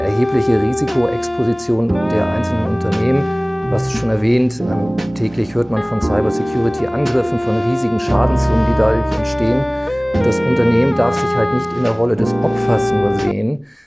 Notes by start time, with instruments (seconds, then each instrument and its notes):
Already playing: upright bass D#2, grand piano D#3 A#3 C4 G5, alto saxophone G4
0.87 brush sweep, snare, hi-hat pedal
0.92 alto saxophone F4
1.89 upright bass F2, grand piano F3 G#3 C4 D#4 G4, brush sweep
1.95 alto saxophone D#4
2.66 alto saxophone G4
2.92 brush sweep, snare, hi-hat pedal
3.63 upright bass C2
3.93 upright bass A#1, brush sweep, snare
4.60 grand piano F3 G#3
4.66 grand piano C4 D4
4.72 grand piano G5
4.98 brush sweep, snare, hi-hat pedal
5.76 alto saxophone G#4
6.01 upright bass D#2, grand piano D#3 G3 A#3 D4 F4, brush sweep
6.08 alto saxophone G4
6.80 alto saxophone F4
7.05 brush sweep, snare, hi-hat pedal
8.06 upright bass C2, grand piano D#3 G3 A#3, brush sweep, snare
8.10 alto saxophone D#4, grand piano F4 D5
9.11 brush sweep, snare, hi-hat pedal
9.18 alto saxophone D4
9.88 alto saxophone C5
10.14 upright bass F2, grand piano F3 G#3 C4 D#4 G5, brush sweep, snare
10.21 alto saxophone A#4
10.92 alto saxophone G#4
11.16 brush sweep, snare, hi-hat pedal
11.84 snare
12.17 upright bass A#1, grand piano G#3 A#3 B3 D4, brush sweep
12.22 grand piano F4
12.26 alto saxophone G4
13.19 brush sweep, snare, hi-hat pedal
13.27 alto saxophone F4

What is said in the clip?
erhebliche Risikoexposition der einzelnen Unternehmen Du hast es schon erwähnt, ähm, täglich hört man von Cybersecurity-Angriffen, von riesigen Schadenssummen, die dadurch entstehen. Und das Unternehmen darf sich halt nicht in der Rolle des Opfers nur sehen.